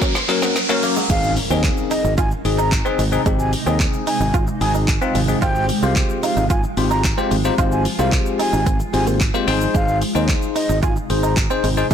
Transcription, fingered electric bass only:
1.10 1.37 G#1 loud
1.50 1.68 D#2 medium
2.04 2.31 G#1 medium
2.45 2.81 G#1 medium
2.99 3.17 G#1 medium
3.26 3.53 G#1 loud
3.66 3.84 D#2 medium
4.20 4.47 G#1 medium
4.61 4.97 G#1 medium
5.15 5.33 G#1 medium
5.42 5.69 G#1 loud
5.83 6.01 C2 medium
6.37 6.64 G#1 medium
6.77 7.13 G#1 medium
7.31 7.49 G#1 medium
7.58 7.85 G#1 loud
7.99 8.17 C2 medium
8.53 8.80 G#1 loud
8.94 9.30 G#1 medium
9.48 9.66 G#1 medium
9.75 10.02 G#1 medium
10.15 10.33 D#2 medium
10.69 10.96 G#1 medium
11.10 11.46 G#1 medium
11.64 11.82 G#1 medium

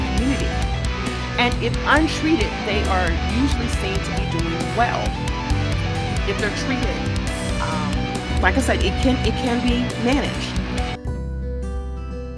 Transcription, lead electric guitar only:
0.07 0.19 F#5 medium
0.19 0.50 E5 loud
0.51 0.62 F#5 medium
0.62 0.74 G5 loud
0.74 0.85 E5 loud
0.85 0.97 B4 loud
0.96 1.05 G4 medium
1.05 1.18 F#4 medium
1.17 1.24 B4 medium
1.85 1.95 A5 medium
1.95 2.07 G5 medium
2.07 2.18 B4 medium
2.18 2.29 D5 loud
2.29 2.40 G5 medium
2.40 2.52 A5 loud
2.53 2.62 G5 medium
2.62 2.73 F#5 loud
2.73 2.84 F5 medium
2.84 3.16 E5 medium
3.18 3.30 F#5 medium
3.30 3.41 G5 loud
3.40 3.51 A5 loud
3.52 3.63 F#5 loud
3.62 3.74 D5 medium
3.73 3.84 E5 loud
3.85 3.94 F#5 loud
3.95 4.03 E5 medium
4.04 4.11 D5 medium
4.12 4.18 F#5 medium
4.19 4.29 G5 loud
4.31 4.41 B4 medium
4.41 4.53 E5 loud
4.53 4.63 G5 loud
4.63 4.74 F#5 loud
4.73 4.80 B4 loud
4.85 4.94 A5 loud
4.94 5.06 F#5 medium
5.07 5.16 G5 medium
5.16 5.28 A5 loud
5.27 5.39 B5 loud
5.40 5.50 A5 medium
5.50 5.61 G5 medium
5.62 5.72 E5 medium
5.73 5.84 D5 loud
5.86 5.96 F#5 medium
5.97 6.07 G5 loud
6.07 6.17 F#5 medium
6.17 6.27 E5 loud
6.27 6.38 D5 loud
6.38 6.46 E5 medium
6.45 6.53 F#5 loud
6.52 6.60 E5 medium
6.60 6.71 D5 loud
6.70 6.82 F#5 medium
6.82 6.95 G5 loud
7.28 7.50 E5 loud
7.51 7.96 D5 loud
7.97 8.18 G5 loud
8.19 8.40 F#5 loud
8.41 8.85 D5 loud
8.86 9.04 F#5 loud
9.05 9.27 F#5 loud
9.27 9.49 G5 loud
9.50 9.71 F#5 loud
9.71 9.92 E5 loud
9.93 10.33 D5 medium
10.78 10.95 F#5 loud

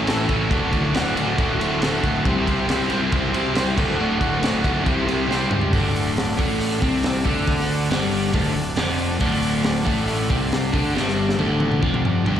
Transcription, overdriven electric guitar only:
0.06 0.49 A2 medium
0.06 0.49 E3 loud
0.06 0.30 A3 medium
0.06 0.29 C#4 medium
0.06 0.28 E4 loud
0.06 0.26 A4 loud
0.27 0.50 C#4 medium
0.27 0.50 E4 medium
0.27 0.49 A4 medium
0.32 0.51 A3 medium
0.50 0.94 D2 loud
0.50 0.91 A2 loud
0.50 0.76 D3 loud
0.50 0.73 A3 loud
0.54 0.72 F#4 loud
0.73 0.94 A3 medium
0.73 0.95 F#4 medium
0.77 0.93 D3 medium
0.93 1.17 A2 medium
0.93 1.16 D3 medium
0.93 1.16 A3 medium
0.93 1.14 F#4 medium
1.15 1.61 D2 medium
1.15 1.35 A2 medium
1.15 1.36 D3 medium
1.15 1.38 A3 loud
1.15 1.39 F#4 loud
1.36 1.81 A2 medium
1.36 1.63 D3 medium
1.36 1.61 A3 medium
1.40 1.58 F#4 medium
1.59 1.83 A3 medium
1.59 1.84 F#4 medium
1.64 1.82 D3 medium
1.82 2.24 D2 medium
1.82 2.24 A2 medium
1.82 2.06 D3 loud
1.82 2.05 A3 medium
1.86 2.02 F#4 loud
2.04 2.26 D3 medium
2.04 2.25 A3 medium
2.04 2.24 F#4 medium
2.25 2.69 C3 loud
2.25 2.69 G3 loud
2.25 2.49 C4 loud
2.25 2.48 E4 loud
2.25 2.46 G4 loud
2.29 2.45 C5 loud
2.46 2.68 C4 medium
2.46 2.69 E4 medium
2.46 2.70 G4 medium
2.46 2.71 C5 medium
2.69 2.91 C4 medium
2.69 2.90 E4 medium
2.69 2.90 G4 medium
2.69 2.89 C5 medium
2.90 3.36 G3 medium
2.90 3.11 C4 medium
2.90 3.13 E4 medium
2.90 3.14 G4 medium
2.90 3.15 C5 medium
2.94 3.36 C3 medium
3.12 3.36 C4 medium
3.12 3.34 E4 medium
3.12 3.33 G4 medium
3.16 3.32 C5 medium
3.33 3.55 C4 medium
3.33 3.56 E4 medium
3.33 3.56 G4 medium
3.33 3.57 C5 medium
3.54 3.76 C3 medium
3.54 3.76 G3 medium
3.54 3.77 C4 medium
3.54 3.76 E4 loud
3.54 3.77 G4 loud
3.54 3.75 C5 loud
3.76 3.96 D2 medium
3.76 3.97 A2 medium
3.76 3.98 D3 medium
3.76 3.99 A3 medium
3.76 4.00 F#4 loud
3.97 4.42 D2 medium
3.97 4.38 A2 loud
3.97 4.22 D3 loud
3.97 4.20 A3 loud
3.97 4.18 F#4 loud
4.20 4.40 D3 medium
4.20 4.42 A3 medium
4.20 4.43 F#4 medium
4.40 4.63 A2 medium
4.40 4.62 D3 medium
4.40 4.62 A3 medium
4.44 4.61 F#4 medium
4.62 4.82 D2 medium
4.62 4.83 A2 medium
4.62 4.84 D3 loud
4.62 4.84 A3 medium
4.62 4.84 F#4 medium
4.83 5.26 C3 medium
4.83 5.27 G3 loud
4.83 5.09 C4 loud
4.83 5.08 E4 loud
4.83 5.06 G4 loud
4.83 5.04 C5 loud
5.06 5.29 E4 medium
5.06 5.30 G4 medium
5.06 5.30 C5 medium
5.10 5.28 C4 medium
5.28 5.71 C3 medium
5.28 5.71 G3 loud
5.28 5.53 C4 loud
5.28 5.52 E4 medium
5.28 5.51 G4 loud
5.28 5.50 C5 loud
5.51 5.73 C4 medium
5.51 5.73 E4 medium
5.51 5.72 G4 medium
5.51 5.72 C5 medium
5.73 6.37 D2 loud
5.73 6.38 D3 loud
6.37 6.81 A2 medium
6.37 6.82 A3 loud
6.81 7.25 C3 medium
6.81 7.25 C4 loud
7.25 7.90 D3 medium
7.25 7.90 D4 loud
7.90 8.33 G2 medium
7.90 8.34 G3 loud
8.34 8.55 D2 loud
8.34 8.56 D3 loud
8.56 8.74 D2 medium
8.76 9.19 F2 medium
8.76 9.20 F3 medium
9.20 9.84 D2 loud
9.20 9.85 D3 loud
9.85 10.29 A2 loud
9.85 10.29 A3 loud
10.30 10.73 C3 loud
10.30 10.74 C4 loud
10.72 10.94 D3 medium
10.72 10.95 D4 loud
10.94 11.37 G2 medium
10.94 11.38 G3 loud
11.38 11.81 D2 medium
11.38 11.82 D3 loud
11.82 12.25 F2 loud
11.82 12.26 F3 loud
12.25 12.40 G2 medium
12.25 12.40 G3 loud

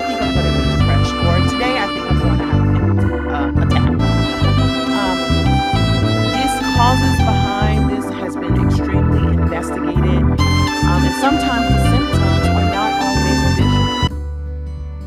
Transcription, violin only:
0.00 0.23 F5 medium
0.22 0.81 E5 medium
0.80 2.54 D5 medium
3.71 3.84 D5 medium
4.00 4.45 E5 medium
4.44 4.60 D5 medium
4.58 4.87 E5 medium
4.88 5.48 E5 medium
5.46 5.77 G5 medium
5.76 6.03 E5 medium
6.04 6.35 E5 medium
6.34 6.61 G5 medium
6.62 7.21 A5 medium
7.20 7.78 G5 medium
10.39 10.68 C6 loud
10.67 10.95 A5 medium
10.96 11.27 A5 medium
11.25 11.87 F5 medium
11.85 12.15 D5 medium
12.14 12.45 E5 medium
12.43 12.74 F5 medium
12.73 13.02 G5 medium
13.01 13.61 A5 medium
13.60 14.07 B5 medium

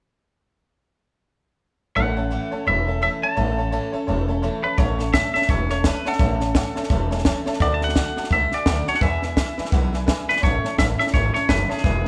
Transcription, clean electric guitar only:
1.96 2.67 F#5 medium
2.68 3.02 E5 medium
3.03 3.08 E5 medium
3.23 3.90 A5 medium
4.64 4.78 B4 medium
4.78 5.15 C#5 medium
5.14 5.33 E5 loud
5.34 5.49 E5 loud
5.50 5.70 C#5 medium
5.71 5.86 C#5 medium
5.86 6.07 B4 loud
6.08 7.09 A4 medium
7.62 7.73 D5 loud
7.74 7.82 A5 medium
7.84 8.32 F#5 loud
8.33 8.54 E5 medium
8.54 8.88 D5 loud
8.89 8.97 C#5 medium
8.96 9.02 F#5 medium
9.02 10.29 E5 loud
10.29 10.43 B4 medium
10.44 10.76 C#5 loud
10.79 10.84 E5 medium
10.99 11.04 E5 medium
11.14 11.33 C#5 medium
11.34 11.49 C#5 medium
11.49 11.70 B4 medium
11.70 12.07 G#4 medium

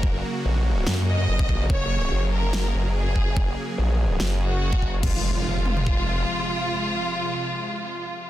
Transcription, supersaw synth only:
0.00 4.99 C#3 medium
0.00 4.99 F#3 medium
0.00 4.99 A#3 medium
0.00 1.67 F#4 medium
1.70 5.00 G#4 medium
5.03 8.30 C3 medium
5.03 8.30 F3 medium
5.03 8.30 G#3 medium
5.03 8.30 F4 medium

